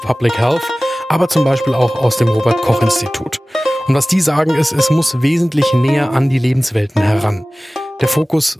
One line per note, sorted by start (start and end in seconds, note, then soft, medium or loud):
0.00 1.30 C3 medium
0.00 0.23 C5 medium
0.29 0.34 A#4 medium
0.35 0.40 A#4 medium
0.42 0.47 A#4 medium
0.51 0.55 A#4 medium
0.56 0.61 A#4 medium
0.63 0.68 A#4 medium
0.69 0.75 A#4 medium
0.82 1.31 C5 medium
1.31 4.74 C3 medium
1.36 1.42 C5 medium
1.46 1.50 C5 medium
1.53 1.57 C5 medium
1.60 1.65 C5 medium
1.67 1.72 C5 medium
1.74 1.79 C5 soft
1.81 1.86 C5 medium
1.88 1.94 C5 soft
1.96 2.01 C5 medium
2.03 2.09 C5 soft
2.11 2.17 C5 medium
2.19 2.24 C5 soft
2.27 2.32 C5 medium
2.35 2.38 C5 soft
2.39 2.46 C5 soft
2.49 2.56 F4 medium
2.49 2.55 C5 soft
2.57 2.64 F4 medium
2.57 2.63 C5 medium
2.65 2.71 F4 medium
2.65 2.70 C5 medium
2.72 2.78 F4 medium
2.72 2.78 C5 medium
2.81 2.85 F4 medium
2.81 2.85 C5 medium
2.86 2.93 F4 medium
2.86 2.92 C5 medium
2.96 3.01 F4 medium
3.06 3.52 G4 medium
3.55 3.62 D#5 medium
3.65 4.45 C5 medium
4.49 4.74 A#4 medium
4.79 5.55 C5 medium
5.62 5.85 C5 medium
5.88 6.07 D#4 medium
6.07 6.19 E4 medium
6.19 6.91 F4 medium
6.97 7.20 D#4 medium
7.20 7.72 F4 medium
7.76 8.00 G4 medium
8.00 8.22 C3 medium
8.04 8.22 C5 medium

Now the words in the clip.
Public Health, aber zum Beispiel auch aus dem Robert Koch Institut. Und was die sagen ist, es muss wesentlich näher an die Lebenswelten heran. Der Fokus